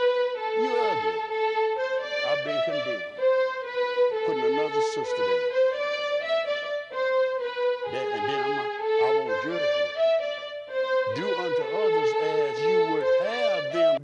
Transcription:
0.00 0.35 B4 loud
0.38 1.28 A4 loud
1.31 1.75 A4 loud
1.79 1.99 C5 medium
2.02 2.46 D5 medium
2.48 2.69 E5 medium
2.72 2.92 D5 medium
3.19 3.63 C5 loud
3.66 4.10 B4 medium
4.13 5.03 A4 medium
5.07 5.51 B4 loud
5.53 5.73 C5 medium
5.76 6.21 D5 medium
6.24 6.44 E5 medium
6.47 6.67 D5 medium
6.93 7.38 C5 loud
7.41 7.85 B4 medium
7.87 8.77 G#4 medium
8.81 9.25 A4 loud
9.29 9.49 C5 medium
9.52 9.96 D5 medium
9.99 10.19 E5 medium
10.22 10.42 D5 medium
10.69 11.13 C5 medium
11.15 11.60 B4 medium
11.62 12.52 A4 loud
12.57 13.01 A4 loud
13.03 13.24 C5 medium
13.27 13.71 D5 medium
13.73 13.94 E5 medium

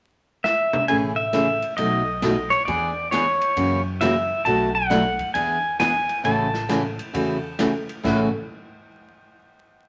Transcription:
0.44 0.90 E5 medium
0.44 snare medium
0.73 mid tom medium
0.88 1.60 A1 medium
0.88 1.11 C#3 medium
0.88 1.11 E3 medium
0.88 1.11 A3 medium
0.88 1.11 C#4 medium
0.88 1.11 G#4 medium
0.88 0.96 G#5 loud
0.88 ride soft
1.16 1.76 E5 loud
1.33 1.45 C#3 medium
1.33 1.45 E3 medium
1.33 1.45 A3 medium
1.33 1.45 C#4 medium
1.33 1.46 G#4 medium
1.33 snare medium
1.33 hi-hat pedal medium
1.33 ride medium
1.62 ride soft
1.77 2.49 B1 medium
1.77 2.00 B2 medium
1.77 2.00 F#3 medium
1.77 2.00 A3 medium
1.77 2.01 D#4 medium
1.77 2.01 F#4 medium
1.77 2.53 D#5 medium
1.77 ride medium
2.22 2.34 B2 medium
2.22 2.34 F#3 medium
2.22 2.35 A3 medium
2.22 2.35 D#4 medium
2.22 2.35 F#4 medium
2.22 snare medium
2.22 hi-hat pedal medium
2.22 ride medium
2.50 2.65 C#5 medium
2.50 ride soft
2.65 3.39 E2 medium
2.65 2.90 E3 medium
2.65 2.90 B3 medium
2.65 2.90 D4 medium
2.65 2.90 G#4 medium
2.65 3.11 D5 medium
2.65 ride soft
3.11 3.24 E3 medium
3.11 3.24 B3 medium
3.11 3.24 D4 medium
3.11 3.24 G#4 medium
3.11 3.81 C#5 medium
3.11 snare medium
3.11 hi-hat pedal soft
3.11 ride medium
3.41 ride soft
3.56 4.28 F#2 medium
3.56 3.79 C#3 medium
3.56 3.79 E3 medium
3.56 3.79 A#3 medium
3.56 3.79 C#4 medium
3.56 3.79 F#4 medium
3.56 ride medium
4.01 4.13 C#3 medium
4.01 4.13 E3 medium
4.01 4.13 A#3 medium
4.01 4.13 C#4 medium
4.01 4.13 F#4 medium
4.01 4.47 E5 medium
4.01 snare medium
4.01 hi-hat pedal soft
4.01 ride medium
4.45 5.17 B1 medium
4.45 4.68 B2 medium
4.45 4.68 F#3 medium
4.45 4.68 A3 medium
4.45 4.68 D4 medium
4.45 4.69 F#4 medium
4.45 4.72 A5 loud
4.45 ride medium
4.75 5.31 F#5 loud
4.90 5.02 B2 medium
4.90 5.02 F#3 medium
4.90 5.02 A3 medium
4.90 5.02 D4 medium
4.90 5.02 F#4 medium
4.90 snare medium
4.90 hi-hat pedal soft
4.90 ride medium
5.19 kick medium
5.19 ride soft
5.34 6.06 E2 medium
5.34 5.57 E3 medium
5.34 5.57 B3 medium
5.34 5.57 D4 medium
5.34 5.57 G#4 medium
5.34 5.79 G#5 medium
5.34 ride medium
5.80 5.91 E3 medium
5.80 5.91 B3 medium
5.80 5.92 D4 medium
5.80 5.92 G#4 medium
5.80 6.25 G#5 medium
5.80 snare medium
5.80 hi-hat pedal medium
5.80 ride medium
6.09 ride soft
6.24 6.96 A1 medium
6.24 6.46 C#3 medium
6.24 6.46 E3 medium
6.24 6.47 A3 medium
6.24 6.47 C#4 medium
6.24 6.47 F#4 medium
6.24 7.55 A5 medium
6.24 ride medium
6.54 snare soft
6.69 6.81 C#3 medium
6.69 6.81 E3 medium
6.69 6.81 A3 medium
6.69 6.81 C#4 medium
6.69 6.81 F#4 medium
6.69 snare medium
6.69 hi-hat pedal medium
6.69 ride medium
6.99 ride soft
7.13 7.86 E2 medium
7.13 7.36 C#3 medium
7.13 7.36 E3 medium
7.13 7.36 A3 medium
7.13 7.36 C#4 medium
7.13 7.37 F#4 medium
7.13 ride medium
7.59 7.71 C#3 medium
7.59 7.71 E3 medium
7.59 7.71 A3 medium
7.59 7.71 C#4 medium
7.59 7.71 F#4 medium
7.59 snare medium
7.59 hi-hat pedal medium
7.59 ride medium
7.89 ride soft
8.03 8.31 A1 medium
8.03 8.27 A2 medium
8.03 8.27 C#3 medium
8.03 8.28 E3 medium
8.03 8.28 A3 medium
8.03 8.28 C#4 medium
8.03 8.28 F#4 medium
8.03 kick medium
8.03 snare medium
8.03 crash medium

